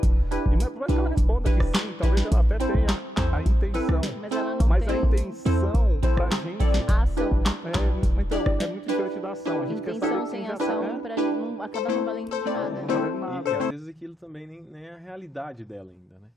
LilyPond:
<<
  \new Staff \with { instrumentName = "Synth pluck" } { \time 4/4 \key a \dorian \tempo 4 = 105 r8 <d' e' g' b'>16 r8. <d' e' g' b'>16 r8. <d' e' g' b'>16 r8. <d' e' g' b'>16 r16 | r8 <c' e' a' c''>16 r8. <c' e' a' c''>16 r8. <c' e' a' b'>16 r8. <c' e' a' c''>16 r16 | r8 <c' e' a' c''>16 r8. <c' e' a' c''>16 r8. <c' e' a' c''>16 r8. <c' e' a' d''>16 r16 | r8 <d' e' g' b'>16 r8. <d' e' g' b'>16 r8. <d' e' g' d''>16 r8. <d' e' g' b'>16 r16 |
r8 <d' e' g' b'>16 r8. <d' e' g' a'>16 r8. <d' e' g' b'>16 r8. <d' e' g' b'>16 r16 | r8 <a' c''>16 <a c' e' a' c''>16 r8 <a' c''>16 <a c' e' a' d''>16 r8 <a c' e' a' c''>16 r8. <a' c''>16 <a c' e' a' c''>16 | }
  \new Staff \with { instrumentName = "808-style bass" } { \clef bass \time 4/4 \key a \dorian e,,8. e,,16 r8 b,,8 e,,8. e,,16 r4 | a,,8. c,16 r8 e,8 a,,8. c,16 r4 | a,,8. a,,16 r8 e,8 a,,8. a,,16 r4 | e,,8. g,,16 r8 b,,8 e,,8. g,,16 r4 |
r1 | r1 | }
  \new DrumStaff \with { instrumentName = "Drums" } \drummode { \time 4/4 <hh bd>8 hh16 bd16 hh8 hh8 <hh bd>8 <hh bd>16 ss16 <hc hh sn>8 <hh bd>16 sn16 | <hh bd>8 hh16 bd16 <hc hh sn>8 <hc hh bd sn>8 <hh bd>8 hh16 ss16 <hh sn>8 hh8 | <hh bd>8 hh16 bd16 hh8 hh8 <hh bd>8 <hh bd>16 ss16 <hc hh sn>8 <hh bd>16 sn16 | <hh bd>8 hh16 bd16 <hc hh sn>8 <hc hh bd sn>8 <hh bd>8 hh16 ss16 <hh sn>8 hh8 |
r4 r4 r4 r4 | r4 r4 r4 r4 | }
>>